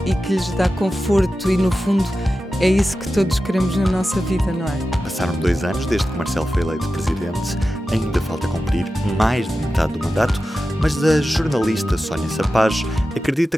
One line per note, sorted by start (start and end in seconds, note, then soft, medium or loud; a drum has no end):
0.00 2.22 A#3 medium
0.00 2.22 D4 medium
0.00 2.22 F4 medium
0.00 2.22 D5 medium
0.00 0.12 A#5 medium
0.10 0.22 A#1 loud
0.10 0.24 A#3 medium
0.10 0.39 G5 medium
0.10 kick loud
0.10 closed hi-hat medium
0.10 cabasa soft
0.25 0.33 D4 loud
0.25 cabasa soft
0.37 0.49 A#1 medium
0.37 0.51 F4 loud
0.37 0.88 A5 loud
0.37 open hi-hat loud
0.37 cabasa medium
0.52 0.62 A#1 medium
0.52 0.60 A#4 loud
0.52 closed hi-hat medium
0.52 cabasa soft
0.65 0.76 F1 loud
0.65 0.77 A#3 medium
0.65 kick loud
0.65 clap loud
0.65 closed hi-hat medium
0.65 cabasa soft
0.79 0.87 D4 loud
0.79 closed hi-hat soft
0.79 cabasa soft
0.92 1.03 D2 medium
0.92 1.04 F4 loud
0.92 open hi-hat loud
0.92 cabasa medium
1.05 1.16 D2 medium
1.05 1.13 A#4 loud
1.05 closed hi-hat medium
1.05 cabasa soft
1.18 1.29 A#1 loud
1.18 1.31 A#3 medium
1.18 1.46 A#5 loud
1.18 kick loud
1.18 closed hi-hat medium
1.18 cabasa soft
1.32 1.40 D4 loud
1.32 cabasa soft
1.44 1.56 A#1 medium
1.44 1.58 F4 loud
1.44 1.73 D6 loud
1.44 open hi-hat loud
1.44 cabasa medium
1.59 1.70 A#1 medium
1.59 1.67 A#4 loud
1.59 open hi-hat medium
1.59 cabasa soft
1.71 1.83 A#1 loud
1.71 1.85 A#3 medium
1.71 1.99 C6 loud
1.71 kick loud
1.71 clap loud
1.71 closed hi-hat medium
1.71 cabasa soft
1.86 1.94 D4 medium
1.86 closed hi-hat soft
1.86 cabasa soft
1.98 2.10 A#1 medium
1.98 2.11 F4 loud
1.98 2.26 A#5 medium
1.98 open hi-hat loud
1.98 cabasa medium
2.12 2.23 A#1 medium
2.12 2.21 A#4 loud
2.12 closed hi-hat medium
2.12 cabasa soft
2.25 2.37 C2 loud
2.25 2.38 G3 medium
2.25 13.27 G3 medium
2.25 6.51 C4 medium
2.25 6.50 D#4 medium
2.25 4.38 A#4 medium
2.25 2.53 G5 medium
2.25 kick loud
2.25 closed hi-hat medium
2.25 cabasa soft
2.39 2.47 A#3 loud
2.39 cabasa soft
2.52 2.63 C2 medium
2.52 2.65 C4 loud
2.52 3.02 A#5 medium
2.52 open hi-hat loud
2.52 cabasa medium
2.66 2.77 C2 medium
2.66 2.74 D#4 loud
2.66 closed hi-hat soft
2.66 cabasa soft
2.79 2.90 G1 loud
2.79 2.92 G3 medium
2.79 kick loud
2.79 clap loud
2.79 closed hi-hat medium
2.79 cabasa soft
2.93 3.01 A#3 loud
2.93 closed hi-hat soft
2.93 cabasa soft
3.06 3.17 D#2 medium
3.06 3.19 C4 medium
3.06 open hi-hat loud
3.06 cabasa medium
3.20 3.30 D#2 medium
3.20 3.28 D#4 medium
3.20 closed hi-hat medium
3.20 cabasa soft
3.31 3.43 C2 loud
3.31 3.45 G3 medium
3.31 3.57 C6 loud
3.31 kick loud
3.31 closed hi-hat medium
3.31 cabasa soft
3.46 3.55 A#3 loud
3.46 cabasa soft
3.58 3.70 C2 loud
3.58 3.72 C4 loud
3.58 3.84 D6 loud
3.58 open hi-hat loud
3.58 cabasa medium
3.73 3.84 C2 medium
3.73 3.81 D#4 loud
3.73 closed hi-hat medium
3.73 cabasa soft
3.85 3.97 A#1 loud
3.85 3.99 G3 medium
3.85 4.13 D#6 loud
3.85 kick loud
3.85 clap loud
3.85 closed hi-hat medium
3.85 cabasa soft
4.00 4.08 A#3 loud
4.00 closed hi-hat soft
4.00 cabasa soft
4.12 4.24 A#1 medium
4.12 4.26 C4 loud
4.12 4.40 C6 loud
4.12 open hi-hat loud
4.12 cabasa medium
4.26 4.37 A#1 medium
4.26 4.35 D#4 loud
4.26 closed hi-hat medium
4.26 cabasa soft
4.39 4.50 C2 loud
4.39 4.52 G3 medium
4.39 6.52 C5 medium
4.39 4.89 A#5 loud
4.39 kick loud
4.39 closed hi-hat medium
4.39 cabasa soft
4.53 4.62 A#3 loud
4.53 cabasa soft
4.67 4.78 C2 medium
4.67 4.79 C4 loud
4.67 open hi-hat loud
4.67 cabasa medium
4.80 4.91 C2 medium
4.80 4.88 D#4 loud
4.80 closed hi-hat medium
4.80 cabasa soft
4.92 5.05 A#1 loud
4.92 5.06 G3 medium
4.92 4.98 A#5 medium
4.92 kick loud
4.92 clap loud
4.92 closed hi-hat medium
4.92 cabasa soft
5.07 5.15 A#3 loud
5.07 closed hi-hat soft
5.07 cabasa soft
5.19 5.31 D#2 medium
5.19 5.33 C4 loud
5.19 5.75 G5 medium
5.19 open hi-hat loud
5.19 cabasa medium
5.34 5.44 D#2 medium
5.34 5.42 D#4 loud
5.34 closed hi-hat soft
5.34 cabasa soft
5.47 5.58 C2 loud
5.47 5.59 G3 medium
5.47 kick loud
5.47 closed hi-hat medium
5.47 cabasa soft
5.61 5.69 A#3 loud
5.61 cabasa soft
5.73 5.85 C2 medium
5.73 5.86 C4 loud
5.73 5.98 D6 medium
5.73 open hi-hat loud
5.73 cabasa medium
5.87 5.98 C2 medium
5.87 5.96 D#4 loud
5.87 open hi-hat medium
5.87 cabasa soft
5.99 6.11 C2 loud
5.99 6.13 G3 medium
5.99 6.28 D#6 loud
5.99 kick loud
5.99 clap loud
5.99 closed hi-hat medium
5.99 cabasa soft
6.14 6.22 A#3 loud
6.14 closed hi-hat soft
6.14 cabasa soft
6.26 6.38 C2 medium
6.26 6.40 C4 loud
6.26 6.51 C6 loud
6.26 open hi-hat loud
6.26 cabasa medium
6.41 6.52 C2 medium
6.41 6.49 D#4 loud
6.41 closed hi-hat medium
6.41 cabasa soft
6.53 6.65 G1 loud
6.53 6.67 G3 medium
6.53 13.27 A#3 medium
6.53 10.79 D4 medium
6.53 13.27 A#4 medium
6.53 6.81 C6 loud
6.53 kick loud
6.53 closed hi-hat medium
6.53 cabasa soft
6.68 6.76 A#3 loud
6.68 cabasa soft
6.80 6.92 G1 medium
6.80 6.93 D4 loud
6.80 7.08 D6 loud
6.80 open hi-hat loud
6.80 cabasa medium
6.94 7.05 G1 medium
6.94 7.03 G4 loud
6.94 closed hi-hat medium
6.94 cabasa soft
7.07 7.18 G2 loud
7.07 7.20 G3 medium
7.07 7.13 C6 medium
7.07 kick loud
7.07 clap loud
7.07 closed hi-hat medium
7.07 cabasa soft
7.21 7.30 A#3 loud
7.21 closed hi-hat soft
7.21 cabasa soft
7.34 7.45 A#1 medium
7.34 7.47 D4 loud
7.34 7.89 A#5 loud
7.34 open hi-hat loud
7.34 cabasa medium
7.48 7.59 A#1 medium
7.48 7.56 G4 loud
7.48 closed hi-hat soft
7.48 cabasa soft
7.62 7.73 G1 loud
7.62 7.74 G3 medium
7.62 kick loud
7.62 closed hi-hat medium
7.62 cabasa soft
7.75 7.83 A#3 loud
7.75 cabasa soft
7.87 7.99 G1 medium
7.87 8.01 D4 loud
7.87 8.15 D6 medium
7.87 open hi-hat loud
7.87 cabasa medium
8.02 8.12 G1 medium
8.02 8.10 G4 loud
8.02 closed hi-hat medium
8.02 cabasa soft
8.14 8.26 F1 loud
8.14 8.28 G3 medium
8.14 8.42 C6 loud
8.14 kick loud
8.14 clap loud
8.14 closed hi-hat medium
8.14 cabasa soft
8.29 8.37 A#3 loud
8.29 closed hi-hat soft
8.29 cabasa soft
8.41 8.53 F1 medium
8.41 8.54 D4 loud
8.41 8.47 A#5 medium
8.41 open hi-hat loud
8.41 cabasa medium
8.55 8.66 F1 medium
8.55 8.64 G4 loud
8.55 closed hi-hat medium
8.55 cabasa soft
8.68 8.79 G1 loud
8.68 8.81 G3 medium
8.68 8.96 G5 medium
8.68 kick loud
8.68 closed hi-hat medium
8.68 cabasa soft
8.82 8.90 A#3 loud
8.82 cabasa soft
8.95 9.06 G1 medium
8.95 9.08 D4 loud
8.95 9.45 A5 medium
8.95 open hi-hat loud
8.95 cabasa medium
9.09 9.20 G1 medium
9.09 9.17 G4 loud
9.09 closed hi-hat medium
9.09 cabasa soft
9.22 9.33 F1 loud
9.22 9.35 G3 medium
9.22 kick loud
9.22 clap loud
9.22 closed hi-hat medium
9.22 cabasa soft
9.36 9.44 A#3 loud
9.36 closed hi-hat soft
9.36 cabasa soft
9.49 9.60 A#1 medium
9.49 9.62 D4 loud
9.49 open hi-hat loud
9.49 cabasa medium
9.62 9.73 A#1 medium
9.62 9.71 G4 loud
9.62 closed hi-hat soft
9.62 cabasa soft
9.74 9.87 G1 loud
9.74 9.88 G3 medium
9.74 10.03 A#5 medium
9.74 kick loud
9.74 closed hi-hat medium
9.74 cabasa soft
9.89 9.97 A#3 loud
9.89 cabasa soft
10.01 10.13 G1 medium
10.01 10.15 D4 loud
10.01 10.29 D#6 medium
10.01 open hi-hat loud
10.01 cabasa medium
10.16 10.27 G1 medium
10.16 10.24 G4 loud
10.16 open hi-hat medium
10.16 cabasa soft
10.28 10.40 G1 loud
10.28 10.42 G3 medium
10.28 10.56 F6 loud
10.28 kick loud
10.28 clap loud
10.28 closed hi-hat medium
10.28 cabasa soft
10.43 10.51 A#3 loud
10.43 closed hi-hat soft
10.43 cabasa soft
10.55 10.67 G1 loud
10.55 10.68 D4 loud
10.55 10.80 D6 loud
10.55 open hi-hat loud
10.55 cabasa medium
10.69 10.80 G1 medium
10.69 10.78 G4 loud
10.69 closed hi-hat medium
10.69 cabasa soft
10.81 10.93 D#2 loud
10.81 10.95 G3 medium
10.81 13.27 D#4 medium
10.81 11.10 D6 loud
10.81 kick loud
10.81 closed hi-hat medium
10.81 cabasa soft
10.96 11.05 A#3 loud
10.96 cabasa soft
11.08 11.20 D#2 medium
11.08 11.22 D#4 loud
11.08 11.37 F6 loud
11.08 open hi-hat loud
11.08 cabasa medium
11.23 11.34 D#2 medium
11.23 11.31 G4 loud
11.23 closed hi-hat medium
11.23 cabasa soft
11.35 11.47 A#1 loud
11.35 11.49 G3 medium
11.35 11.61 G6 loud
11.35 kick loud
11.35 clap loud
11.35 closed hi-hat medium
11.35 cabasa soft
11.50 11.58 A#3 loud
11.50 closed hi-hat soft
11.50 cabasa soft
11.62 11.74 G2 loud
11.62 11.76 D#4 loud
11.62 11.87 D#6 loud
11.62 open hi-hat loud
11.62 cabasa medium
11.77 11.87 G2 medium
11.77 11.85 G4 loud
11.77 closed hi-hat medium
11.77 cabasa soft
11.89 12.01 D#2 loud
11.89 12.02 G3 medium
11.89 11.95 D#6 loud
11.89 kick loud
11.89 closed hi-hat medium
11.89 cabasa soft
12.04 12.12 A#3 loud
12.04 cabasa soft
12.15 12.28 D#2 loud
12.15 12.29 D#4 loud
12.15 12.44 D6 medium
12.15 open hi-hat loud
12.15 cabasa medium
12.30 12.41 D#2 medium
12.30 12.39 G4 loud
12.30 closed hi-hat medium
12.30 cabasa soft
12.42 12.55 A#1 loud
12.42 12.56 G3 medium
12.42 12.71 D#6 loud
12.42 kick loud
12.42 clap loud
12.42 closed hi-hat medium
12.42 cabasa soft
12.57 12.65 A#3 loud
12.57 closed hi-hat soft
12.57 cabasa soft
12.69 12.81 A#1 loud
12.69 12.83 D#4 loud
12.69 12.95 C6 medium
12.69 open hi-hat loud
12.69 cabasa medium
12.84 12.95 A#1 medium
12.84 12.92 G4 loud
12.84 closed hi-hat medium
12.84 cabasa soft
12.96 13.08 D#2 loud
12.96 13.10 G3 medium
12.96 13.27 A#5 medium
12.96 kick loud
12.96 closed hi-hat medium
12.96 cabasa soft
13.11 13.19 A#3 loud
13.11 closed hi-hat soft
13.11 cabasa soft
13.24 13.27 D#2 loud
13.24 13.27 D#4 loud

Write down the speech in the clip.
e que lhes dá conforto e, no fundo, é isso que todos queremos na nossa vida, não é? Passaram dois anos desde que Marcelo foi eleito presidente, ainda falta cumprir mais de metade do mandato, mas a jornalista Sónia Sapaz acredita